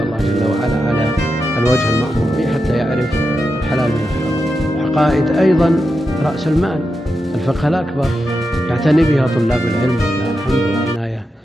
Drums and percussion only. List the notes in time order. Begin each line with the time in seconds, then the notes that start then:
0.19 concert bass drum, snare, crash
0.68 concert bass drum, snare
1.04 snare
1.17 concert bass drum, snare
1.41 snare
1.66 concert bass drum, snare
2.15 concert bass drum, snare
2.64 concert bass drum, snare
3.00 snare
3.12 concert bass drum, snare
3.37 snare
3.61 concert bass drum, snare
4.10 concert bass drum, snare, crash
4.59 concert bass drum, snare
4.97 snare
5.09 concert bass drum, snare
5.33 snare
5.58 concert bass drum, snare
6.06 concert bass drum, snare
6.56 concert bass drum, snare
6.93 snare
7.05 concert bass drum, snare
7.55 concert bass drum, snare
8.04 concert bass drum, snare, crash
8.28 snare
8.40 snare
8.53 concert bass drum, snare
8.77 snare
8.90 snare
9.02 concert bass drum, snare
9.26 snare
9.38 snare
9.50 concert bass drum, snare
9.99 concert bass drum, snare, crash
10.24 snare
10.36 snare
10.48 concert bass drum, snare
10.73 snare
10.85 snare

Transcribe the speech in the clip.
الله جل وعلا على الوجه المأمور به حتى يعرف الحلال من الحرام. والعقائد أيضا رأس المال. الفقه الأكبر. يعتني بها طلاب العلم ولله الحمد والعناية